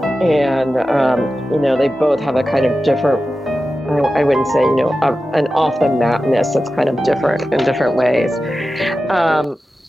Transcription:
\new Staff \with { instrumentName = "Grand piano" } { \time 4/4 \key a \dorian \tempo 4 = 103 << { e''4. d''8 c''4 e''4~ | \key aes \lydian e''16 d''16 ees''8 f''4 ees''4 aes''8 c'''16 bes''16 | c'''8 a''4 g''16 ees''16 f''8. ees''16 f''4 | g''4 f''8 ees''8 d''16 bes'16 c''8 d''16 ees''16 d''8 | } \\ { \tuplet 3/2 { c,8 c8 e'8 c'8 e'8 a8 c,8 c8 e'8 c'8 e'8 a8 } | \tuplet 3/2 { aes,,8 ees8 aes'8 ees'8 aes'8 c'8 ees,8 ees8 aes'8 ees'8 aes'8 c'8 } | \tuplet 3/2 { a,,8 ees8 f'8 ees'8 f'8 c'8 bes,,8 d8 g'8 d'8 g'8 c'8 } | \tuplet 3/2 { c,8 ees8 g'8 ees'8 g'8 c'8 bes,,8 ees8 <ees' g'>8 bes,,8 f8 <c' aes'>8 } | } >> }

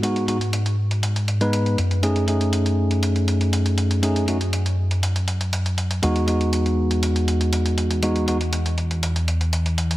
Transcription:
<<
  \new Staff \with { instrumentName = "Tine electric piano" } { \time 4/4 \key fis \dorian \tempo 4 = 120 <gis b dis' fis'>8 <gis b dis' fis'>16 r2 <gis b dis' b'>8. r8 | <a cis' dis' gis'>8 <a cis' dis' gis'>2.~ <a cis' dis' gis'>8 | <a cis' dis' gis'>8 <a cis' dis' fis'>16 r2. r16 | <gis b dis' fis'>8 <gis b dis' fis'>2.~ <gis b dis' fis'>8 |
<gis b dis' fis'>8 <gis b dis' fis'>16 r2. r16 | }
  \new Staff \with { instrumentName = "Analog synth bass" } { \clef bass \time 4/4 \key fis \dorian gis,2.~ gis,8 fis,8~ | fis,1~ | fis,1 | e,1~ |
e,1 | }
  \new DrumStaff \with { instrumentName = "Drums" } \drummode { \time 4/4 hh16 hh16 hh16 hh16 hh16 hh8 hh16 hh16 hh16 hh16 hh16 hh16 hh16 hh16 hh16 | hh16 hh16 hh16 hh16 hh16 hh8 hh16 hh16 hh16 hh16 hh16 hh16 hh16 hh16 hh16 | hh16 hh16 hh16 hh16 hh16 hh8 hh16 hh16 hh16 hh16 hh16 hh16 hh16 hh16 hh16 | hh16 hh16 hh16 hh16 hh16 hh8 hh16 hh16 hh16 hh16 hh16 hh16 hh16 hh16 hh16 |
hh16 hh16 hh16 hh16 hh16 hh16 hh16 hh16 hh16 hh16 hh16 hh16 hh16 hh16 hh16 hh16 | }
>>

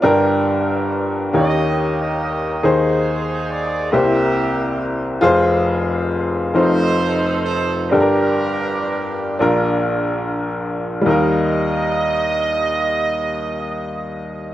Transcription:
<<
  \new Staff \with { instrumentName = "Horn section" } { \time 6/8 \key ees \major \tempo 4. = 45 << { r4. ees''8. ees''16 ees''8 | c''8. c''16 d''8 e''4 r8 | r4. c''4 c''8 | bes'2 r4 |
ees''2. | } \\ { r4. <g' bes'>4. | <ees' aes'>4. <g' bes'>4. | r4. <ees' a'>4. | <d' g'>2 r4 |
r2. | } >> }
  \new Staff \with { instrumentName = "Upright piano" } { \time 6/8 \key ees \major <d' g' bes'>4 r8 <bes des' ees' g' des''>4 r8 | <ees' aes' c''>4 r8 <bes c' e' g' c''>4 r8 | <f' aes' c''>4 r8 <a c' ees' f' c''>4 r8 | <d' g' a' bes'>4 r8 <d' f' bes'>4 r8 |
<g bes ees' bes'>2. | }
  \new Staff \with { instrumentName = "Upright piano" } { \clef bass \time 6/8 \key ees \major <g,, g,>4. <ees, ees>4. | <ees, ees>4. <c, c>4. | <f,, f,>4. <f,, f,>4. | <g,, g,>4. <bes,, bes,>4. |
ees,2. | }
>>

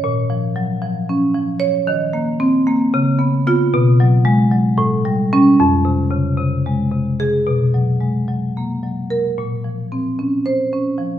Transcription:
<<
  \new Staff \with { instrumentName = "Marimba" } { \time 7/8 \key bes \minor \tempo 4 = 113 r2. des''8 | r4 c'8 r4. f'8 | r4 aes8 r4. cis'8 | r2. aes'8 |
r2. bes'8 | r2 c''4 r8 | }
  \new Staff \with { instrumentName = "Marimba" } { \clef bass \time 7/8 \key bes \minor bes,8 f8 ges8 f8 des'8 f4 | ees8 bes4 bes8 des8 ces'8 ces'8 | b,8 fis4 fis8 a,8 g8 g8 | f,8 c8 des8 c8 aes8 c4 |
b,8 fis8 aes8 fis8 bes8 fis4 | bes,8 f8 c'8 des'4 des'8 f8 | }
>>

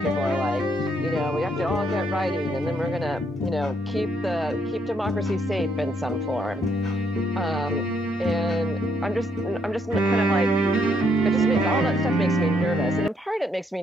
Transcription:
<<
  \new Staff \with { instrumentName = "Marimba" } { \time 3/4 \key g \minor \tempo 4 = 110 r2. | r2. | r2. | r2. |
r2. | r2. | g'16 bes'16 f''16 g'16 bes'16 bes'16 g'16 d''16 f''16 g'16 r16 bes'16 | ees'16 g'16 c''16 ees'16 g'16 g'16 ees'16 bes'16 c''16 ees'16 r16 g'16 | }
  \new Staff \with { instrumentName = "Viola" } { \time 3/4 \key g \minor r2. | r2. | r2. | r2. |
r2. | r2. | r4 g'4 f'4 | ees'4 d'4 c'8 ees'8 | }
  \new Staff \with { instrumentName = "Felt piano" } { \time 3/4 \key g \minor << { d''4 c''4 bes'8. a'16 | a'4 g'4 r4 | r2. | r2. |
r2. | r2. | r2. | r2. | } \\ { \tuplet 3/2 { g,8 f'8 d'8 f'8 d8 c8 d8 f'8 d8 } | \tuplet 3/2 { g,8 f'8 d'8 f'8 d8 c8 d8 f'8 d8 } | g,4 <d' f' bes'>4 <d' f' bes'>4 | g,4 <c' ees' bes'>4 <c' ees' bes'>4 |
g,4 <bes f' bes'>4 <bes f' bes'>4 | g,4 <c' e' bes'>4 <c' e' bes'>4 | \tuplet 3/2 { g,8 d'8 c'8 d'8 f'8 d'8 d8 d'8 f'8 } | \tuplet 3/2 { g,8 c'8 bes8 c'8 ees'8 c'8 g8 c'8 ees'8 } | } >> }
  \new Staff \with { instrumentName = "Cello" } { \time 3/4 \key g \minor d'8 f'8 g'8 ees'8 f'4 | d'2~ d'8 r8 | bes2. | c'2. |
bes2.~ | bes2~ bes8 r8 | g4. bes8 a4 | g8 ees8 f4 ees4 | }
>>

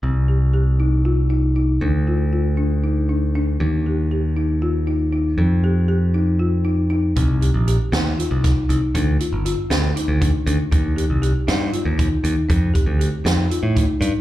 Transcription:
<<
  \new Staff \with { instrumentName = "Marimba" } { \time 7/8 \key c \minor \tempo 4 = 118 c'8 g'8 g'8 ees'8 f'8 ees'8 ees'8 | d'8 f'8 f'8 d'8 ees'8 d'8 d'8 | ees'8 g'8 g'8 ees'8 f'8 ees'8 ees'8 | c'8 g'8 g'8 ees'8 f'8 ees'8 ees'8 |
c'8 g'8 g'8 ees'8 f'8 ees'8 ees'8 | d'8 f'8 f'8 d'8 ees'8 d'8 d'8 | ees'8 g'8 g'8 ees'8 f'8 ees'8 ees'8 | c'8 g'8 g'8 ees'8 f'8 ees'8 ees'8 | }
  \new Staff \with { instrumentName = "Picked electric bass" } { \clef bass \time 7/8 \key c \minor c,2.~ c,8 | d,2.~ d,8 | ees,2.~ ees,8 | f,2.~ f,8 |
c,8. bes,,8 r16 ees,8 r16 c,8 r16 c,16 r16 | d,8 r16 g,,8 r16 d,8 r16 d,8 r16 d,16 r16 | ees,8. c,8 r16 g,8 r16 ees,8 r16 ees,16 r16 | f,8 r16 d,8 r16 f,8 r16 a,8 r16 g,16 r16 | }
  \new DrumStaff \with { instrumentName = "Drums" } \drummode { \time 7/8 r4. r4 r4 | r4. r4 r4 | r4. r4 r4 | r4. r4 r4 |
<hh bd>8 hh8 hh8 <hh sn>8 hh8 <hh bd sn>8 hh8 | <hh bd>8 hh8 hh8 <hh sn>8 hh8 <hh bd>8 hh8 | <hh bd>8 hh8 hh8 <hh sn>8 hh8 <hh bd>8 hh8 | <hh bd>8 <hh bd>8 hh8 <hh sn>8 hh8 <hh bd>8 hh8 | }
>>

